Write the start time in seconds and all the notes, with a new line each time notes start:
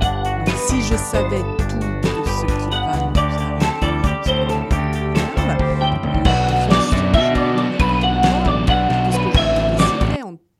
Already playing: G4
0.01 G1 G2 D4 F#5, kick, closed hi-hat
0.25 F#4, closed hi-hat
0.46 B3 B4, snare, closed hi-hat
0.69 G1 D3 G4 D5, kick, closed hi-hat
0.91 G1 D4, kick, snare, closed hi-hat
1.14 G1 G2 B3 C5, kick, closed hi-hat
1.36 A4, closed hi-hat
1.59 G1 G2 D4, kick, closed hi-hat
1.81 F#4, closed hi-hat
2.03 B3 A4, snare, closed hi-hat
2.26 G1 D3 G4 B4, kick, closed hi-hat
2.48 G1 D4, kick, snare, closed hi-hat
2.71 G2 B3 F#5, closed hi-hat
2.93 C#2, snare, closed hi-hat
3.15 D2 D3 G4 D5, kick, closed hi-hat
3.38 G4, closed hi-hat
3.60 C4 A4, snare, closed hi-hat
3.81 D2 G3 A4 D5, kick, closed hi-hat
4.04 D2 G4, kick, closed hi-hat
4.25 D2 A2 C4 C5, kick, closed hi-hat
4.49 A4, snare, closed hi-hat
4.71 D2 D3 G4, kick, closed hi-hat
4.93 G4, closed hi-hat
5.15 C4 A4, snare, closed hi-hat
5.36 D2 G3 A4 C5, kick, closed hi-hat
5.59 D2 G4, kick
5.70 kick
5.81 A2 C4 G5
5.92 mid tom
6.03 D2, floor tom
6.14 kick
6.25 B1 B2 F#3 B3 D4 F#4 F#5, kick, crash
6.48 ride
6.69 B2 F#3 B3 D4 F#4 D5, snare, ride
6.91 F#2 B3 D4 F#4, kick, snare, ride
7.14 B2 E5, kick, snare, ride
7.34 B3 D4 F#4 D5, kick, ride
7.55 F#3 B3 D4 F#4, ride
7.76 B1 B2 F#3 B3 D4 F#4 B4, kick, ride
8.01 F#5, ride
8.21 B2 F#3 B3 D4 F#4, snare, ride
8.43 A1 B3 D4 F#4, kick, ride
8.48 D5
8.67 B1 F#5, kick, ride
8.89 B1 B3 D4 F#4, snare, ride
9.12 F#3 B3 D4 F#4 B4, snare, ride
9.33 A1 A2 D3 A3 C4 F#4 E5, kick, crash
9.56 snare, ride
9.79 A2 D3 A3 C4 F#4 D5, snare, ride
10.00 A1 A3 C4 F#4, kick, ride